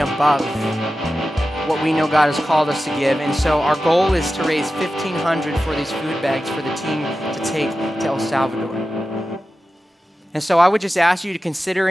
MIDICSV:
0, 0, Header, 1, 4, 480
1, 0, Start_track
1, 0, Tempo, 659341
1, 996, Time_signature, 6, 3, 24, 8
1, 1962, Tempo, 704225
1, 3402, Tempo, 773196
1, 7580, End_track
2, 0, Start_track
2, 0, Title_t, "Overdriven electric guitar"
2, 0, Program_c, 0, 29
2, 40, Note_on_c, 0, 45, 77
2, 43, Note_on_c, 0, 52, 87
2, 46, Note_on_c, 0, 55, 88
2, 51, Note_on_c, 0, 61, 86
2, 52, Note_on_c, 0, 67, 84
2, 272, Note_off_c, 0, 45, 0
2, 274, Note_off_c, 0, 52, 0
2, 280, Note_off_c, 0, 61, 0
2, 281, Note_on_c, 0, 45, 75
2, 283, Note_on_c, 0, 52, 81
2, 285, Note_off_c, 0, 55, 0
2, 285, Note_off_c, 0, 67, 0
2, 288, Note_on_c, 0, 55, 91
2, 288, Note_on_c, 0, 67, 98
2, 289, Note_on_c, 0, 61, 95
2, 511, Note_off_c, 0, 45, 0
2, 512, Note_off_c, 0, 52, 0
2, 518, Note_off_c, 0, 61, 0
2, 520, Note_on_c, 0, 45, 70
2, 521, Note_on_c, 0, 52, 72
2, 522, Note_off_c, 0, 55, 0
2, 525, Note_on_c, 0, 55, 70
2, 527, Note_on_c, 0, 61, 78
2, 529, Note_off_c, 0, 67, 0
2, 532, Note_on_c, 0, 67, 89
2, 983, Note_off_c, 0, 45, 0
2, 983, Note_off_c, 0, 52, 0
2, 986, Note_off_c, 0, 61, 0
2, 994, Note_on_c, 0, 43, 76
2, 998, Note_on_c, 0, 50, 83
2, 1000, Note_off_c, 0, 55, 0
2, 1000, Note_on_c, 0, 55, 80
2, 1004, Note_off_c, 0, 67, 0
2, 1004, Note_on_c, 0, 59, 87
2, 1007, Note_on_c, 0, 62, 83
2, 1007, Note_on_c, 0, 67, 91
2, 1231, Note_off_c, 0, 50, 0
2, 1236, Note_off_c, 0, 43, 0
2, 1239, Note_off_c, 0, 55, 0
2, 1239, Note_on_c, 0, 43, 70
2, 1240, Note_on_c, 0, 50, 71
2, 1242, Note_off_c, 0, 59, 0
2, 1242, Note_on_c, 0, 55, 64
2, 1245, Note_on_c, 0, 59, 63
2, 1247, Note_off_c, 0, 62, 0
2, 1247, Note_off_c, 0, 67, 0
2, 1250, Note_on_c, 0, 62, 74
2, 1250, Note_on_c, 0, 67, 70
2, 1479, Note_off_c, 0, 50, 0
2, 1481, Note_off_c, 0, 43, 0
2, 1483, Note_on_c, 0, 43, 85
2, 1487, Note_on_c, 0, 50, 83
2, 1491, Note_off_c, 0, 55, 0
2, 1493, Note_off_c, 0, 59, 0
2, 1493, Note_off_c, 0, 62, 0
2, 1494, Note_off_c, 0, 67, 0
2, 1494, Note_on_c, 0, 55, 91
2, 1496, Note_on_c, 0, 59, 82
2, 1496, Note_on_c, 0, 62, 90
2, 1497, Note_on_c, 0, 67, 91
2, 1715, Note_off_c, 0, 50, 0
2, 1716, Note_off_c, 0, 43, 0
2, 1719, Note_off_c, 0, 59, 0
2, 1722, Note_off_c, 0, 62, 0
2, 1724, Note_on_c, 0, 50, 92
2, 1725, Note_on_c, 0, 43, 75
2, 1726, Note_off_c, 0, 55, 0
2, 1728, Note_on_c, 0, 59, 86
2, 1729, Note_on_c, 0, 55, 81
2, 1731, Note_on_c, 0, 62, 86
2, 1732, Note_off_c, 0, 67, 0
2, 1735, Note_on_c, 0, 67, 86
2, 1961, Note_off_c, 0, 43, 0
2, 1965, Note_off_c, 0, 50, 0
2, 1966, Note_off_c, 0, 59, 0
2, 1969, Note_on_c, 0, 43, 75
2, 1972, Note_off_c, 0, 62, 0
2, 1973, Note_on_c, 0, 50, 76
2, 1974, Note_on_c, 0, 59, 67
2, 1976, Note_off_c, 0, 55, 0
2, 1978, Note_on_c, 0, 55, 81
2, 1979, Note_off_c, 0, 67, 0
2, 1980, Note_on_c, 0, 62, 77
2, 1981, Note_on_c, 0, 67, 77
2, 2430, Note_off_c, 0, 43, 0
2, 2430, Note_off_c, 0, 50, 0
2, 2433, Note_off_c, 0, 55, 0
2, 2435, Note_off_c, 0, 59, 0
2, 2438, Note_on_c, 0, 43, 88
2, 2438, Note_on_c, 0, 50, 74
2, 2440, Note_off_c, 0, 67, 0
2, 2441, Note_off_c, 0, 62, 0
2, 2441, Note_on_c, 0, 55, 80
2, 2443, Note_on_c, 0, 59, 85
2, 2448, Note_on_c, 0, 67, 80
2, 2449, Note_on_c, 0, 62, 87
2, 2667, Note_off_c, 0, 43, 0
2, 2668, Note_off_c, 0, 55, 0
2, 2670, Note_off_c, 0, 50, 0
2, 2673, Note_off_c, 0, 59, 0
2, 2675, Note_off_c, 0, 67, 0
2, 2675, Note_on_c, 0, 43, 71
2, 2677, Note_off_c, 0, 62, 0
2, 2677, Note_on_c, 0, 55, 69
2, 2678, Note_on_c, 0, 50, 61
2, 2681, Note_on_c, 0, 59, 63
2, 2683, Note_on_c, 0, 67, 78
2, 2685, Note_on_c, 0, 62, 68
2, 2903, Note_off_c, 0, 43, 0
2, 2905, Note_off_c, 0, 50, 0
2, 2907, Note_off_c, 0, 55, 0
2, 2909, Note_off_c, 0, 59, 0
2, 2911, Note_on_c, 0, 43, 75
2, 2912, Note_off_c, 0, 62, 0
2, 2913, Note_on_c, 0, 50, 79
2, 2914, Note_off_c, 0, 67, 0
2, 2915, Note_on_c, 0, 55, 82
2, 2918, Note_on_c, 0, 59, 76
2, 2920, Note_on_c, 0, 62, 80
2, 2922, Note_on_c, 0, 67, 82
2, 3147, Note_off_c, 0, 43, 0
2, 3153, Note_off_c, 0, 50, 0
2, 3155, Note_on_c, 0, 43, 78
2, 3156, Note_off_c, 0, 55, 0
2, 3156, Note_off_c, 0, 59, 0
2, 3160, Note_off_c, 0, 62, 0
2, 3162, Note_off_c, 0, 67, 0
2, 3162, Note_on_c, 0, 50, 75
2, 3164, Note_on_c, 0, 59, 77
2, 3165, Note_on_c, 0, 55, 75
2, 3168, Note_on_c, 0, 62, 78
2, 3170, Note_on_c, 0, 67, 75
2, 3399, Note_off_c, 0, 43, 0
2, 3401, Note_off_c, 0, 50, 0
2, 3405, Note_off_c, 0, 55, 0
2, 3406, Note_off_c, 0, 59, 0
2, 3406, Note_on_c, 0, 43, 74
2, 3409, Note_on_c, 0, 50, 65
2, 3410, Note_off_c, 0, 62, 0
2, 3412, Note_on_c, 0, 55, 71
2, 3413, Note_off_c, 0, 67, 0
2, 3413, Note_on_c, 0, 59, 66
2, 3418, Note_on_c, 0, 62, 77
2, 3421, Note_on_c, 0, 67, 74
2, 3860, Note_off_c, 0, 43, 0
2, 3862, Note_off_c, 0, 50, 0
2, 3863, Note_off_c, 0, 55, 0
2, 3864, Note_off_c, 0, 59, 0
2, 3866, Note_off_c, 0, 62, 0
2, 3866, Note_on_c, 0, 45, 83
2, 3868, Note_off_c, 0, 67, 0
2, 3873, Note_on_c, 0, 52, 69
2, 3881, Note_on_c, 0, 55, 87
2, 3886, Note_on_c, 0, 61, 79
2, 3890, Note_on_c, 0, 64, 78
2, 6208, Note_off_c, 0, 45, 0
2, 6215, Note_off_c, 0, 52, 0
2, 6223, Note_off_c, 0, 55, 0
2, 6227, Note_off_c, 0, 61, 0
2, 6231, Note_off_c, 0, 64, 0
2, 7580, End_track
3, 0, Start_track
3, 0, Title_t, "Picked electric bass"
3, 0, Program_c, 1, 34
3, 400, Note_on_c, 1, 45, 81
3, 602, Note_off_c, 1, 45, 0
3, 757, Note_on_c, 1, 40, 66
3, 858, Note_off_c, 1, 40, 0
3, 7580, End_track
4, 0, Start_track
4, 0, Title_t, "Drums"
4, 42, Note_on_c, 9, 42, 56
4, 115, Note_off_c, 9, 42, 0
4, 284, Note_on_c, 9, 42, 76
4, 292, Note_on_c, 9, 38, 92
4, 357, Note_off_c, 9, 42, 0
4, 365, Note_off_c, 9, 38, 0
4, 528, Note_on_c, 9, 42, 56
4, 601, Note_off_c, 9, 42, 0
4, 767, Note_on_c, 9, 42, 44
4, 840, Note_off_c, 9, 42, 0
4, 1000, Note_on_c, 9, 42, 61
4, 1001, Note_on_c, 9, 36, 90
4, 1073, Note_off_c, 9, 42, 0
4, 1074, Note_off_c, 9, 36, 0
4, 1238, Note_on_c, 9, 42, 53
4, 1311, Note_off_c, 9, 42, 0
4, 1481, Note_on_c, 9, 42, 51
4, 1554, Note_off_c, 9, 42, 0
4, 1727, Note_on_c, 9, 42, 71
4, 1735, Note_on_c, 9, 38, 99
4, 1800, Note_off_c, 9, 42, 0
4, 1808, Note_off_c, 9, 38, 0
4, 1973, Note_on_c, 9, 42, 55
4, 2042, Note_off_c, 9, 42, 0
4, 2203, Note_on_c, 9, 42, 50
4, 2271, Note_off_c, 9, 42, 0
4, 2429, Note_on_c, 9, 42, 74
4, 2434, Note_on_c, 9, 36, 89
4, 2497, Note_off_c, 9, 42, 0
4, 2502, Note_off_c, 9, 36, 0
4, 2676, Note_on_c, 9, 42, 64
4, 2745, Note_off_c, 9, 42, 0
4, 2913, Note_on_c, 9, 36, 72
4, 2914, Note_on_c, 9, 42, 54
4, 2981, Note_off_c, 9, 36, 0
4, 2982, Note_off_c, 9, 42, 0
4, 3150, Note_on_c, 9, 42, 84
4, 3158, Note_on_c, 9, 38, 96
4, 3218, Note_off_c, 9, 42, 0
4, 3226, Note_off_c, 9, 38, 0
4, 3402, Note_on_c, 9, 42, 59
4, 3464, Note_off_c, 9, 42, 0
4, 3636, Note_on_c, 9, 42, 52
4, 3698, Note_off_c, 9, 42, 0
4, 3875, Note_on_c, 9, 36, 92
4, 3875, Note_on_c, 9, 49, 77
4, 3937, Note_off_c, 9, 36, 0
4, 3937, Note_off_c, 9, 49, 0
4, 7580, End_track
0, 0, End_of_file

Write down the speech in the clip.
above what we know God has called us to give. And so our goal is to raise 1500 for these food bags for the team to take to El Salvador. And so I would just ask you to consider